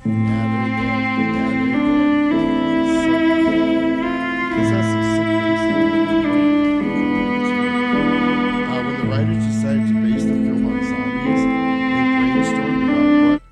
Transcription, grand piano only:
X:1
M:4/4
L:1/8
Q:1/4=54
K:Am
V:1 name="Grand piano" clef=bass
A,,2 [E,A,C]2 [E,A,C]2 [E,A,C]2 | A,,2 [E,^G,D]2 [E,G,D]2 [E,G,D]2 | A,,2 [E,A,C]2 [E,A,C]2 [E,A,C]2 |]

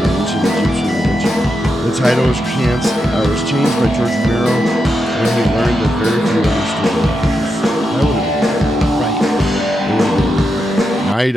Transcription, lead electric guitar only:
X:1
M:4/4
L:1/8
Q:1/4=151
K:Emix
V:1 name="Lead electric guitar"
d =g b d' b4 | z4 (3=g e g (3g e g | e2 z2 b d' b b | z8 |
z8 | z8 | z8 |]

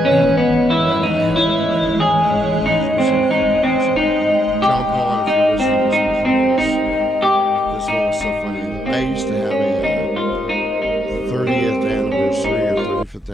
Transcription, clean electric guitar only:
X:1
M:4/4
L:1/8
Q:1/4=92
K:Ab
V:1 name="Clean electric guitar"
D =B, =E ^D E2 ^G2 | E C E C E2 G2 | E C E C E2 G2 | E E2 C2 D E F |
E E2 C2 D E F |]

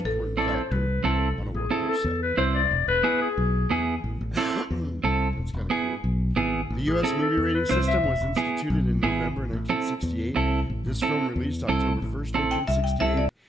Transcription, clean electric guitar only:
X:1
M:4/4
L:1/8
Q:1/4=180
K:Am
V:1 name="Clean electric guitar"
z2 [CEA] z3 [CEA] z | z2 [CEA] z3 [CEc] z | z2 [B,E^G] z3 [B,EG] z | z2 [CEA] z3 [CEA] z |
z2 [B,E^G] z3 [B,EG] z | z2 [CEA] z3 [CEc] z | z2 [B,E^G] z3 [B,EG] z | z2 [CEA] z3 [CEA] z |
z2 [CEA] z3 [CEA] z | z2 [CEA] z3 [CEA] z |]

